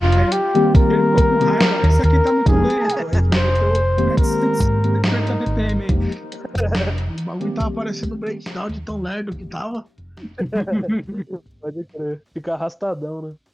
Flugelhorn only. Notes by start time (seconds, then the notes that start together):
Already playing: F4
0.32 G4
0.76 A#4
2.04 A#4
2.47 G#4
3.33 C5
4.18 A#4
5.04 D#4